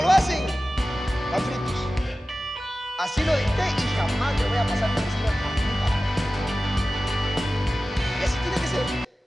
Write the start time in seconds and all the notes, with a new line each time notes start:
Already playing: D#2 D#3 F3 G3 A#3 D#4 G4 D#5
0.18 C2, kick, snare, closed hi-hat, tambourine
0.48 D5, closed hi-hat
0.77 B1 B2 F#3 B3 D4 F#4, kick, closed hi-hat
0.81 D4
1.08 kick, closed hi-hat
1.38 B1, snare, closed hi-hat, tambourine
1.66 F#1 F#3 B3 D4 F#4, closed hi-hat
1.70 B2
1.97 kick, crash
2.29 D5 B6
2.57 B4 F#6
3.17 G1 G2 D3 G3 B3 D4 A4 B4 G5 D6, kick, crash
3.33 G3 B3 D4, muted clean electric guitar stroke
3.47 B4 G6, kick, closed hi-hat
3.63 G3 B3 D4
3.77 G1 G2 D3 G3 B3 D4 D5, muted clean electric guitar stroke, snare, closed hi-hat, tambourine
3.82 B6
3.93 G3 B3 D4 A4, snare
4.07 G1 D3 G3 B3 D4 E5, closed hi-hat
4.11 C7
4.22 G3 B3 D4 A4
4.38 G1 D5 B6, muted clean electric guitar stroke, kick, closed hi-hat
4.53 G3 B3 D4 A4
4.66 G1 D3 G3 B3 D4 D5, closed hi-hat
4.74 B6
4.82 G3 B3 D4 A4
4.97 G1 G2 D3 G3 B3 D4 E5, snare, closed hi-hat, tambourine
5.04 B6
5.13 muted clean electric guitar stroke
5.27 D2 D3 G3 B3 D4 D5, kick, closed hi-hat
5.36 B6
5.42 G3 B3 D4
5.57 G1 G2 D3 G3 B3 D4 D5, kick, closed hi-hat
5.64 B6
5.72 G3 B3 D4, muted clean electric guitar stroke
5.87 B4, kick, snare, closed hi-hat
5.95 G6
6.03 G3 B3 D4
6.17 G1 G2 D3 G3 B3 D4, muted clean electric guitar stroke, snare, closed hi-hat, tambourine
6.32 G3 B3 D4 A4, snare
6.47 G1 D3 G3 B3 D4 D5, closed hi-hat
6.54 B6
6.62 G3 B3 D4 A4
6.77 G1 D5, muted clean electric guitar stroke, kick, closed hi-hat
6.84 B6
6.92 G3 B3 D4 A4
6.96 G3
7.07 G1 D3 G3 B3 D4 D5, closed hi-hat
7.16 B6
7.22 G3 B3 D4 A4
7.37 G1 G2 D3 G3 B3 D4, snare, closed hi-hat, tambourine
7.41 B4 G6
7.53 muted clean electric guitar stroke
7.67 A#1 D3 G3 B3 D4, kick, closed hi-hat
7.82 G3 B3 D4
7.96 B1 B2 F#3 B3 D4 F#4 A4 B4 D6, kick, crash
8.04 F#6
8.13 F#3 B3 D4, muted clean electric guitar stroke
8.26 kick, snare, closed hi-hat
8.32 B4 G6
8.43 F#3 B3 D4
8.56 B1 B2 F#3 B3 D4, muted clean electric guitar stroke, snare, closed hi-hat, tambourine
8.61 D5 B6
8.72 F#3 B3 D4 F#4, snare
8.87 B1 B2 F#3 B3 D4, closed hi-hat
8.92 E5 C7
9.01 D4